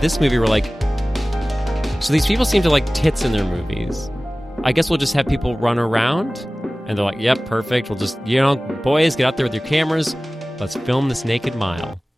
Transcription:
Already playing: F3 A#3 D4 D#4 F4 G4 A#4 C5 D5 G5
0.04 D#1, ride
0.12 F3 A#3 D4 D#4 F4 G4, closed hi-hat, ride
0.21 snare
0.30 closed hi-hat, ride
0.37 F3 A#3 D4 D#4 G4
0.47 D5, snare, closed hi-hat, ride
0.56 kick, ride
0.64 snare, closed hi-hat, ride
0.80 G#1 G#3 A#3 C4 D#4 G#4 C5 G5, kick, closed hi-hat, ride
0.98 closed hi-hat, ride
1.15 G#4, snare, closed hi-hat, ride
1.32 G#3 A#3 C4 D#4 G5, closed hi-hat, ride
1.41 G#1, snare
1.50 D#5, closed hi-hat, open hi-hat
1.58 snare
1.65 G#3 A#3 C4 D#4 A#4, snare, closed hi-hat, ride
1.76 snare
1.84 G#4, snare, closed hi-hat, ride
1.93 kick, snare
2.01 snare, closed hi-hat, ride
2.10 ride
2.17 G#1 G#3 A#3 C4 D#4 G#4 G5, kick, closed hi-hat, ride
2.35 snare, closed hi-hat, ride
2.52 D#5, snare, closed hi-hat, ride
2.69 G#3 A#3 C4 D#4 A#4, snare, closed hi-hat, ride
2.78 G#1, ride
2.86 G#3 A#3 C4 D#4 G4 G#4, closed hi-hat, ride
2.95 snare
3.04 D#1, kick, closed hi-hat, ride
3.12 G#3 A#3 C4 D#4 G#4
3.20 G#3 A#3 C4 D#4 G#4 G5, snare, closed hi-hat, ride
3.30 ride
3.37 G#3 A#3 C4 D#4 G4, snare, closed hi-hat, ride
3.54 F3 G#3 D#4 G#4 C5 G5, impact
3.90 G#4, snare
4.16 snare
4.24 F5
4.58 G#4, snare
4.92 G#4
5.27 F5, snare
5.61 G#4
5.95 G#4, snare
6.11 A#2 F3 G#3 A#3 C4 D4 F4 G4 D5
6.30 C5
6.64 G4, snare
6.90 snare
6.98 G4
7.32 C5, snare
7.67 G4
8.01 G4, snare
8.35 C5
8.52 D4
8.70 A#4, snare
8.85 D#3 F3 A#3 D4 D#4 G4 A#4
9.04 F4, ride
9.21 ride
9.38 D5, snare, ride
9.55 ride
9.64 snare
9.72 F4, open hi-hat
9.81 snare
9.90 snare, ride
10.07 F4, snare, ride
10.24 snare, ride
10.33 ride
10.41 D5, ride
10.58 ride
10.75 F4, snare, ride
10.93 ride
11.01 ride
11.09 F4, ride
11.18 snare
11.27 ride
11.44 D5, snare, ride
11.53 ride
11.61 ride
11.77 G#3 A#3 C4 D#4 G#4 A#4 C5 G5, ride

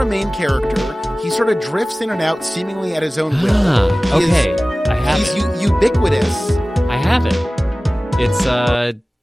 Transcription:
Already playing: A3 C#4 E4 F#4 A4
0.22 F#1, closed hi-hat
0.49 F#1, kick, closed hi-hat
0.63 F#1 A3 C#4 E4 F#4
0.76 F#1, snare, closed hi-hat
1.03 E1, closed hi-hat
1.31 A3 C#4 E4 F#4
2.13 A3 C#4 E4 F#4
2.40 A3 C#4 E4 F#4
3.49 B1 F#3 B3 D#4 F#4, kick, closed hi-hat, crash
3.76 B1 E4 B4, kick, closed hi-hat
3.90 F#3 B3 D#4 F#4, mid tom
4.03 B1, snare, closed hi-hat
4.17 C#4
4.31 B1 F#3 B3 D#4 F#4 C#5, kick, closed hi-hat
4.58 B1 B3 D#5, closed hi-hat
4.72 C#4
4.85 B1 F#3 B3 D#4 F#4, closed hi-hat, mid tom
4.99 B1 B3
5.13 B1 B3 C#5, snare, closed hi-hat
5.26 F#3 B3 D#4 F#4
5.40 D#2 C#4, closed hi-hat
5.53 D#4
5.67 E2 G#3 B3 E4 F#4 B4, kick, closed hi-hat
5.94 E2 F#4 A4, kick, closed hi-hat
6.08 G#3 B3 E4 F#4, mid tom
6.22 E2 G#4, snare, closed hi-hat
6.35 D#4
6.49 E2 G#3 B3 E4 F#4, kick, closed hi-hat
6.76 E2 B3 B4, kick, closed hi-hat
6.90 C#4
7.03 E2 G#3 B3 E4 G#4, closed hi-hat, mid tom
7.17 E2 B3
7.31 E2 B3, snare, closed hi-hat
7.44 G#3 B3 E4 G#4
7.58 G#1 C#4, kick, closed hi-hat
7.72 D#4
7.85 A1 A3 B3 C#4 D#4 E4 A4, kick, closed hi-hat
8.12 A1 E4 B4, kick, closed hi-hat
8.26 B3 C#4 D#4 E4 A4, mid tom
8.40 A1, snare, closed hi-hat
8.53 C#4
8.67 A1 B3 C#4 D#4 E4 A4 C#5, kick, closed hi-hat

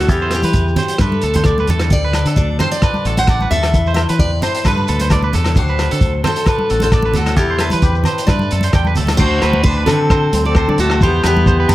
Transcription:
0.09 E2 E3 E4 G4, kick, closed hi-hat, shekere
0.21 C5, shekere
0.31 G4, cross-stick, closed hi-hat, shekere
0.43 E3 B4, closed hi-hat, high conga, shekere
0.53 E2 E3, kick, closed hi-hat, shekere
0.68 shekere
0.76 F#3 C5, closed hi-hat, low conga, shekere
0.88 closed hi-hat, shekere
0.98 G2 G3 A3 D4 A4 B4, kick, cross-stick, closed hi-hat, shekere
1.12 high conga, shekere
1.21 D2 A4, closed hi-hat, shekere
1.34 C5, closed hi-hat, high conga, low conga
1.44 G3 D4 D5, kick, cross-stick, closed hi-hat, shekere
1.58 B4, high conga, shekere
1.67 E2 A3 A4, closed hi-hat, low conga, shekere
1.79 cross-stick, closed hi-hat, shekere
1.90 D2 D3 C4 D5, kick, closed hi-hat, shekere
2.05 B4
2.13 cross-stick, closed hi-hat, low agogo, shekere
2.25 D3 A4, closed hi-hat, shekere
2.36 D2 F#3 D4 D5, kick, closed hi-hat, shekere
2.59 C4 C5, cross-stick, closed hi-hat, low conga, low agogo, shekere
2.71 D5, closed hi-hat, shekere
2.82 D4 B4, kick, cross-stick, closed hi-hat, low agogo, shekere
2.94 high conga, shekere
3.05 A1 A2 F#4 A4, closed hi-hat, shekere
3.17 C5 F#5, closed hi-hat, high conga
3.27 D5, kick, cross-stick, closed hi-hat, low agogo, shekere
3.41 B4, high conga, shekere
3.51 D#2 D4 A4 E5, closed hi-hat, low conga, shekere
3.63 cross-stick, closed hi-hat, low agogo, shekere
3.73 E2 E3 E4, kick, closed hi-hat, shekere
3.86 C5, shekere
3.94 E5, cross-stick, closed hi-hat, low agogo
4.09 E3 B4, closed hi-hat, shekere
4.19 E2 C4 D5, kick, closed hi-hat, shekere
4.42 E4 C5, closed hi-hat, low conga, low agogo, shekere
4.54 closed hi-hat, shekere
4.64 G2 A3 D4 A4 B4, muted clean electric guitar stroke, kick, cross-stick, closed hi-hat, low agogo, shekere
4.77 high conga, shekere
4.88 D2 A4, closed hi-hat, shekere
4.99 C5, closed hi-hat, high conga
5.10 B2 D5, kick, cross-stick, closed hi-hat, low agogo, shekere
5.22 B4, high conga, shekere
5.33 E2 C3 A4, closed hi-hat, low conga, shekere
5.44 cross-stick, closed hi-hat, low agogo, shekere
5.56 D2 D3 F#3 C4 D4 F#4 C5, kick, closed hi-hat, shekere
5.68 B4, shekere
5.79 cross-stick, closed hi-hat, low agogo, shekere
5.91 D3 A4, closed hi-hat, shekere
6.01 D2 F#3, kick, closed hi-hat, shekere
6.24 C4 A4 C5, cross-stick, closed hi-hat, low conga, low agogo, shekere
6.36 closed hi-hat, shekere
6.46 D4 B4, kick, cross-stick, closed hi-hat, low agogo, shekere
6.59 high conga
6.69 A1 A2 F#4 A4, closed hi-hat, shekere
6.80 A4 C5, closed hi-hat, high conga
6.92 C3 D5, kick, cross-stick, closed hi-hat, low agogo, shekere
7.02 B4, high conga, shekere
7.14 D2 D3 F#4 A4, closed hi-hat, low conga, shekere
7.26 cross-stick, closed hi-hat, low agogo, shekere
7.36 E2 E3 E4 G4, kick, closed hi-hat, shekere
7.51 C5
7.59 B4, cross-stick, closed hi-hat, low agogo, shekere
7.70 E3 B4, closed hi-hat, high conga, shekere
7.82 E2 C4 G4, kick, closed hi-hat, shekere
7.95 shekere
8.04 C5, muted clean electric guitar stroke, closed hi-hat, low conga, low agogo, shekere
8.18 closed hi-hat, shekere
8.27 G2 A3 B4 D5, muted clean electric guitar stroke, kick, cross-stick, closed hi-hat, low agogo, shekere
8.39 high conga, shekere
8.51 F#2 A4, closed hi-hat, shekere
8.61 C5, closed hi-hat, high conga, shekere
8.73 E2 G3 D4 G5, kick, cross-stick, closed hi-hat, low agogo, shekere
8.85 B4, high conga, shekere
8.95 D2 A3 A4, closed hi-hat, low conga, shekere
9.07 cross-stick, closed hi-hat, high conga, low agogo, shekere
9.17 D2 D3 F#3 C4 F#4 C5, kick, crash, shekere
9.21 D4 F#4
9.42 D2 B4, muted clean electric guitar stroke, cross-stick, closed hi-hat, low agogo, shekere
9.53 high conga
9.63 C4 D4 B4 C5, kick, shekere
9.78 B4
9.86 D3 F#3 D4 A4, cross-stick, closed hi-hat, low conga, low agogo, shekere
9.90 C4
10.10 C5, kick, cross-stick, low agogo, shekere
10.33 D2 C4, closed hi-hat, high conga, shekere
10.45 C4 A4 D5
10.55 A2 D4 C5, kick, cross-stick, low agogo, shekere
10.68 D3 D5, high conga
10.78 D2 A3 C4 F#4 A4, closed hi-hat, shekere
10.90 cross-stick, low agogo
11.01 E2 E3 B3 E4 G4 C5, kick, shekere
11.24 E2 B3 E4 G4 B4, cross-stick, closed hi-hat, low agogo, shekere
11.37 high conga
11.46 C5, muted clean electric guitar stroke, kick, shekere
11.60 B4
11.68 F#2 F#3, closed hi-hat, low conga, low agogo, shekere

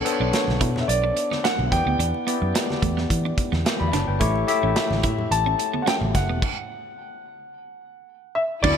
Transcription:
Already playing: B3 D4 A4 C#5
0.05 B3 D4 A4 C5, muted clean electric guitar stroke, closed hi-hat
0.12 C#5
0.20 B1 D4
0.33 C#5, snare, closed hi-hat, muted conga
0.48 B1, snare, muted conga, high conga
0.61 B2 E4, kick, closed hi-hat
0.76 snare, low conga
0.81 E5
0.88 B1 D5, closed hi-hat
1.04 D4
1.16 muted clean electric guitar stroke, closed hi-hat
1.31 B3, snare, high conga
1.44 D4 F#5, snare, closed hi-hat, muted conga
1.59 B1, muted clean electric guitar stroke, high conga
1.71 E2 B3 E4 G4 D5 G5, kick, snare, closed hi-hat, high conga
1.86 D2 B3
1.99 E2 D4, closed hi-hat, low conga
2.14 muted conga
2.27 B3 E4 G4 D5, closed hi-hat
2.42 F#2, muted clean electric guitar stroke
2.55 muted clean electric guitar stroke, snare, closed hi-hat
2.70 snare, high conga
2.82 E2 A3, kick, closed hi-hat
2.97 B3, snare, low conga
3.10 E3, kick, closed hi-hat
3.25 D4, muted conga
3.38 muted clean electric guitar stroke, kick, closed hi-hat
3.52 E2 B3, snare, high conga
3.65 B4 G5, snare, closed hi-hat
3.80 E2 D5 B5, high conga
3.92 F#1 D4 C#5 A5, snare, closed hi-hat, high conga
4.08 G1 B4 G5
4.20 A1 A3 E4 G4 C#5, kick, closed hi-hat, muted conga, low conga
4.36 muted conga
4.47 A3 E4 G4 E5, muted clean electric guitar stroke, closed hi-hat
4.63 A1 C#4
4.76 E5, snare, closed hi-hat, muted conga
4.91 A1, snare, muted conga, high conga
5.03 A2 E4, kick, closed hi-hat
5.18 low conga
5.31 A1 A5, closed hi-hat, muted conga
5.46 C#4, muted conga
5.59 muted clean electric guitar stroke, closed hi-hat
5.74 B3, high conga
5.82 F#5
5.86 C#4 G5, snare, closed hi-hat, muted conga
6.01 A1, muted clean electric guitar stroke, high conga
6.14 F#1 F#5, kick, snare, closed hi-hat, high conga
6.29 E1 B3
6.42 kick, crash
8.35 E5
8.63 D2 D3 F#3 A3 B3 D4 E4 F#4 D5, kick, crash, low conga

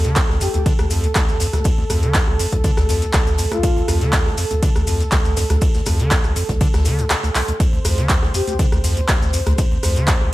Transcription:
Already playing: D2 A4
0.04 D3, snare, closed hi-hat, maracas
0.16 D2, kick, snare, clap, closed hi-hat, ride, maracas
0.29 C2 D2, cross-stick, snare
0.41 F2 G4, closed hi-hat, open hi-hat, maracas
0.54 D2 E2 G4, closed hi-hat, maracas
0.66 D3, kick, closed hi-hat, ride, maracas
0.79 D2, cross-stick, maracas
0.90 F2, closed hi-hat, open hi-hat, maracas
1.03 D2, closed hi-hat, maracas
1.15 D2, kick, cross-stick, snare, clap, closed hi-hat, ride, maracas
1.28 D2, maracas
1.40 F2, snare, closed hi-hat, open hi-hat, maracas
1.53 D2, cross-stick, snare, closed hi-hat, maracas
1.64 D2, kick, closed hi-hat, ride, maracas
1.78 D2
1.90 D2 F2, cross-stick, closed hi-hat, open hi-hat, maracas
2.03 D3, closed hi-hat, maracas
2.14 D2, kick, snare, clap, closed hi-hat, ride, maracas
2.28 C2 D2, cross-stick
2.39 F2, closed hi-hat, open hi-hat, maracas
2.52 D2 E2, kick, closed hi-hat, maracas
2.64 D3, kick, closed hi-hat, ride, maracas
2.77 D2, cross-stick, snare, maracas
2.89 F2, snare, closed hi-hat, open hi-hat, maracas
3.02 D2, closed hi-hat, maracas
3.13 D2, kick, cross-stick, snare, clap, closed hi-hat, ride, maracas
3.26 D2, closed hi-hat, maracas
3.38 F2, closed hi-hat, open hi-hat, maracas
3.52 D2 F4, cross-stick, closed hi-hat, maracas
3.63 D2, kick, closed hi-hat, ride, maracas
3.76 D2, closed hi-hat
3.88 D2 F2, cross-stick, closed hi-hat, open hi-hat, maracas
4.01 D3, snare, closed hi-hat, maracas
4.13 D2, kick, snare, clap, closed hi-hat, ride, maracas
4.26 C2 D2, cross-stick, snare
4.37 F2, closed hi-hat, open hi-hat, maracas
4.51 D2 E2, closed hi-hat, maracas
4.62 D3, kick, closed hi-hat, ride, maracas
4.76 D2, cross-stick, maracas
4.87 F2, closed hi-hat, open hi-hat, maracas
5.00 D2, closed hi-hat, maracas
5.11 D2, kick, cross-stick, snare, clap, closed hi-hat, ride, maracas
5.25 D2, maracas
5.37 F2, snare, closed hi-hat, open hi-hat, maracas
5.50 D2, cross-stick, snare, closed hi-hat, maracas
5.61 D2, kick, closed hi-hat, ride, maracas
5.74 D2, snare, maracas
5.86 D2 F2, cross-stick, closed hi-hat, open hi-hat, maracas
6.00 D3, closed hi-hat, maracas
6.11 D2, kick, snare, clap, closed hi-hat, ride, maracas
6.24 C2 D2, cross-stick, maracas
6.36 F2, closed hi-hat, open hi-hat, maracas
6.48 D2 E2, kick, snare, closed hi-hat, maracas
6.60 D3, kick, closed hi-hat, ride, maracas
6.74 D2, cross-stick, snare, maracas
6.85 D3, snare, closed hi-hat, open hi-hat, maracas
6.99 G2, closed hi-hat, maracas
7.10 D2, cross-stick, snare, clap, closed hi-hat, ride, maracas
7.23 D2, closed hi-hat, maracas
7.35 C2, clap, closed hi-hat, open hi-hat, maracas
7.48 D2, closed hi-hat, maracas
7.60 D2 C5, kick, closed hi-hat, ride, maracas
7.73 D2, closed hi-hat
7.85 D2 F2, cross-stick, closed hi-hat, open hi-hat, maracas
7.97 D3, snare, closed hi-hat, maracas
8.09 D2, kick, snare, clap, closed hi-hat, ride, maracas
8.22 C2 D2, cross-stick, snare
8.34 F2 G4, closed hi-hat, open hi-hat, maracas
8.47 D2 G4, closed hi-hat, maracas
8.59 D3, kick, closed hi-hat, ride, maracas
8.72 D2, cross-stick, maracas
8.84 F2, closed hi-hat, open hi-hat, maracas
8.97 D2, closed hi-hat, maracas
9.08 D2, kick, cross-stick, snare, clap, closed hi-hat, ride, maracas
9.22 D2, maracas
9.33 F2, snare, closed hi-hat, open hi-hat, maracas
9.46 D2, cross-stick, snare, closed hi-hat, maracas
9.58 D2, kick, closed hi-hat, ride, maracas
9.71 D2
9.83 D2 F2, cross-stick, closed hi-hat, open hi-hat, maracas
9.96 D3, closed hi-hat, maracas
10.07 D2, kick, snare, clap, closed hi-hat, ride, maracas
10.21 C2 D2, cross-stick

